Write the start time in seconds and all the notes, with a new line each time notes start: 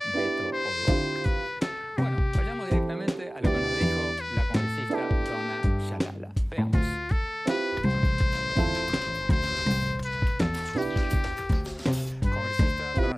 Already playing: D5
0.14 B3 D4 E4 G4
0.53 C5
0.87 D3 C4 E4 F4 G4, kick, closed hi-hat
1.24 B4, kick, closed hi-hat
1.61 A4, snare, closed hi-hat
1.97 C3 G4, closed hi-hat
2.18 kick
2.33 kick, closed hi-hat
2.70 E3 C4 E4 G4 A4, kick, closed hi-hat
3.08 snare, closed hi-hat
3.43 D2 B3 D4 E4 G4 D5, kick, closed hi-hat
3.80 E2 B3 D4 E4 G4, closed hi-hat
4.17 B4, closed hi-hat
4.37 kick
4.54 A2 A4, snare, closed hi-hat
4.89 B3 D4 E4 A4, closed hi-hat
4.94 G4
5.11 kick
5.26 closed hi-hat
5.63 G2, kick, closed hi-hat
6.00 snare, closed hi-hat
6.36 kick, closed hi-hat
6.59 A2
6.73 D2 F4, kick, closed hi-hat
7.09 A4, kick, closed hi-hat
7.46 C4 E4 F4 G4 B4, snare, closed hi-hat
7.83 C2 C5, closed hi-hat
8.03 kick
8.18 kick, closed hi-hat
8.55 E2 C4 E4 F4 A4, kick, closed hi-hat
8.93 snare, closed hi-hat
9.29 D2 C5, kick, closed hi-hat
9.66 C2, closed hi-hat
10.03 B4, closed hi-hat
10.22 kick
10.39 E2 A4, snare, closed hi-hat
10.75 B3 D4 E4 G4, closed hi-hat
10.96 kick
11.11 kick, closed hi-hat
11.49 D2, kick, closed hi-hat
11.86 C3, snare, closed hi-hat
12.22 G2 C5, kick, closed hi-hat
12.59 D2, kick, closed hi-hat
12.94 C4 E4 F4 G4, kick, closed hi-hat
12.99 B4